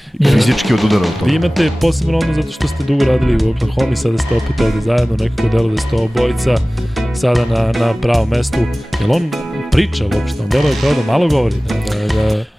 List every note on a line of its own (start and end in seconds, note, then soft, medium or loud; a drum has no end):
0.25 snare medium
0.38 snare soft
0.52 snare medium
0.65 snare medium
0.78 snare medium
0.91 snare medium
1.04 snare medium
1.16 mid tom medium
1.29 mid tom loud
1.42 floor tom medium
1.56 snare medium
1.68 floor tom medium
1.81 2.20 C#2 loud
1.81 kick loud
1.81 closed hi-hat medium
1.81 cabasa medium
2.02 2.11 C#3 medium
2.02 2.11 G#3 medium
2.02 closed hi-hat soft
2.21 2.41 B1 medium
2.21 2.41 G#3 medium
2.21 2.31 B3 medium
2.21 2.41 C#4 medium
2.21 2.31 C#4 medium
2.21 2.31 E4 medium
2.21 2.41 E4 loud
2.21 2.41 B4 loud
2.21 closed hi-hat medium
2.42 2.51 C#3 medium
2.42 2.51 G#3 medium
2.42 closed hi-hat soft
2.61 2.80 D#2 loud
2.61 kick loud
2.61 cross-stick loud
2.61 closed hi-hat medium
2.80 2.91 C#3 medium
2.80 2.91 G#3 medium
2.80 closed hi-hat soft
3.00 3.39 C#2 medium
3.00 3.19 G#3 medium
3.00 3.10 B3 medium
3.00 3.19 C#4 medium
3.00 3.11 C#4 medium
3.00 3.20 E4 medium
3.00 3.10 E4 medium
3.00 3.20 B4 medium
3.00 closed hi-hat medium
3.21 3.30 C#3 medium
3.21 3.35 G#3 medium
3.21 3.30 G#3 medium
3.21 3.35 C#4 medium
3.21 3.35 E4 medium
3.21 3.35 B4 medium
3.39 3.78 B1 medium
3.39 kick loud
3.39 closed hi-hat medium
3.60 3.70 C#3 medium
3.60 3.70 G#3 medium
3.60 muted clean electric guitar stroke medium
3.60 closed hi-hat soft
3.79 4.00 C#2 medium
3.79 3.99 G#3 medium
3.79 3.89 B3 medium
3.79 3.89 C#4 medium
3.79 3.99 C#4 medium
3.79 3.99 E4 medium
3.79 3.90 E4 medium
3.79 4.00 B4 medium
3.79 closed hi-hat medium
4.00 4.09 C#3 medium
4.00 4.09 G#3 medium
4.00 closed hi-hat soft
4.19 4.57 C#2 medium
4.19 kick loud
4.19 cross-stick loud
4.19 closed hi-hat medium
4.39 4.49 C#3 medium
4.39 4.49 G#3 medium
4.39 closed hi-hat soft
4.58 4.78 G#3 medium
4.58 4.68 B3 medium
4.58 4.78 C#4 medium
4.58 4.69 C#4 medium
4.58 4.78 E4 medium
4.58 4.69 E4 medium
4.58 4.78 B4 medium
4.58 open hi-hat medium
4.79 4.88 C#3 medium
4.79 4.88 G#3 medium
4.98 5.36 B1 loud
4.98 kick loud
4.98 closed hi-hat medium
5.19 5.28 B2 medium
5.19 5.28 F#3 medium
5.19 closed hi-hat soft
5.38 5.58 A1 medium
5.38 5.47 A3 medium
5.38 5.57 A3 medium
5.38 5.47 B3 medium
5.38 5.47 E4 medium
5.38 5.57 E4 medium
5.38 5.57 F#4 medium
5.38 5.57 B4 loud
5.38 closed hi-hat medium
5.58 5.67 B2 medium
5.58 5.67 F#3 medium
5.58 closed hi-hat soft
5.77 5.97 C#2 medium
5.77 kick loud
5.77 cross-stick loud
5.77 closed hi-hat medium
5.98 6.07 B2 medium
5.98 6.06 F#3 medium
5.98 closed hi-hat soft
6.17 6.55 B1 medium
6.17 6.35 A3 medium
6.17 6.26 A3 medium
6.17 6.26 B3 medium
6.17 6.36 E4 medium
6.17 6.26 E4 medium
6.17 6.36 F#4 medium
6.17 6.36 B4 medium
6.17 closed hi-hat medium
6.38 6.46 B2 medium
6.38 6.46 F#3 medium
6.38 6.52 A3 soft
6.38 6.51 E4 medium
6.38 6.52 F#4 medium
6.38 6.51 B4 medium
6.56 6.94 A1 medium
6.56 kick loud
6.56 closed hi-hat medium
6.77 6.86 B2 medium
6.77 6.86 F#3 medium
6.77 muted clean electric guitar stroke soft
6.77 closed hi-hat soft
6.96 7.16 B1 medium
6.96 7.05 A3 medium
6.96 7.15 A3 medium
6.96 7.06 B3 medium
6.96 7.15 E4 medium
6.96 7.06 E4 medium
6.96 7.15 F#4 medium
6.96 7.15 B4 medium
6.96 closed hi-hat medium
7.16 7.25 B2 medium
7.16 7.25 F#3 medium
7.16 closed hi-hat soft
7.35 7.73 B1 loud
7.35 kick loud
7.35 cross-stick loud
7.35 closed hi-hat medium
7.56 7.65 B2 medium
7.56 7.64 F#3 medium
7.56 closed hi-hat soft
7.74 7.84 A3 medium
7.74 7.94 A3 medium
7.74 7.84 B3 medium
7.74 7.84 E4 medium
7.74 7.94 E4 medium
7.74 7.94 F#4 medium
7.74 7.94 B4 medium
7.74 open hi-hat medium
7.94 8.03 B2 medium
7.94 8.03 F#3 medium
8.14 8.52 C#2 medium
8.14 kick loud
8.14 closed hi-hat medium
8.14 cabasa medium
8.34 8.43 C#3 medium
8.34 8.43 G#3 medium
8.34 closed hi-hat soft
8.52 8.74 B1 medium
8.52 8.62 B3 medium
8.52 8.72 B3 medium
8.52 8.63 C#4 medium
8.52 8.63 E4 medium
8.52 8.73 E4 medium
8.52 8.73 G#4 medium
8.52 8.73 B4 medium
8.52 closed hi-hat medium
8.52 cabasa soft
8.73 8.82 C#3 medium
8.73 8.82 G#3 medium
8.73 closed hi-hat soft
8.73 cabasa medium
8.93 kick loud
8.93 cross-stick loud
8.93 closed hi-hat medium
9.13 9.22 C#3 medium
9.13 9.22 G#3 medium
9.13 closed hi-hat soft
9.13 cabasa medium
9.32 9.42 B3 medium
9.32 9.51 B3 medium
9.32 9.42 C#4 medium
9.32 9.42 E4 medium
9.32 9.52 E4 medium
9.32 9.52 G#4 medium
9.32 9.52 B4 medium
9.32 closed hi-hat medium
9.32 cabasa medium
9.53 9.62 C#3 medium
9.53 9.62 G#3 medium
9.53 9.68 B3 medium
9.53 9.68 E4 medium
9.53 9.67 G#4 medium
9.53 9.67 B4 medium
9.72 10.10 D#2 medium
9.72 kick loud
9.72 closed hi-hat medium
9.72 cabasa medium
9.93 10.02 C#3 medium
9.93 10.02 G#3 medium
9.93 muted clean electric guitar stroke soft
9.93 closed hi-hat soft
10.11 10.32 C#2 medium
10.11 10.30 B3 medium
10.11 10.21 B3 medium
10.11 10.21 C#4 medium
10.11 10.31 E4 medium
10.11 10.21 E4 medium
10.11 10.31 G#4 medium
10.11 10.31 B4 medium
10.11 closed hi-hat medium
10.11 cabasa medium
10.31 10.41 C#3 medium
10.31 10.41 G#3 medium
10.31 closed hi-hat soft
10.31 cabasa medium
10.51 10.89 B1 medium
10.51 kick loud
10.51 cross-stick loud
10.51 closed hi-hat medium
10.51 cabasa medium
10.51 long guiro medium
10.71 10.81 C#3 medium
10.71 10.81 G#3 medium
10.71 closed hi-hat soft
10.71 cabasa soft
10.90 11.10 B3 medium
10.90 11.00 B3 medium
10.90 11.00 C#4 medium
10.90 11.10 E4 medium
10.90 11.01 E4 medium
10.90 11.11 G#4 medium
10.90 11.11 B4 medium
10.90 open hi-hat medium
11.12 11.20 C#3 medium
11.12 11.20 G#3 medium
11.30 11.68 B1 loud
11.30 kick loud
11.30 closed hi-hat medium
11.30 cabasa medium
11.50 11.59 B2 soft
11.50 11.59 F#3 medium
11.50 closed hi-hat soft
11.68 11.90 A1 medium
11.68 11.78 A3 medium
11.68 11.89 A3 medium
11.68 11.79 B3 medium
11.68 11.79 E4 medium
11.68 11.89 E4 medium
11.68 11.89 F#4 medium
11.68 11.89 B4 loud
11.68 closed hi-hat medium
11.68 cabasa medium
11.90 11.99 B2 medium
11.90 11.99 F#3 medium
11.90 closed hi-hat soft
11.90 cabasa medium
12.09 12.29 C#2 medium
12.09 kick loud
12.09 cross-stick loud
12.09 closed hi-hat medium
12.30 12.34 B2 medium
12.30 12.34 F#3 medium
12.30 closed hi-hat soft
12.30 cabasa medium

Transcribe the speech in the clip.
Yes. Fizički od udara od toga. Vi imate posebno ono zato što ste dugo radili u Oklahoma i sada ste opet ovde zajedno, nekako delo da ste obojica sada na, na pravom mestu. Jel on priča uopšte? On deluje kao da malo govori, da, da, da...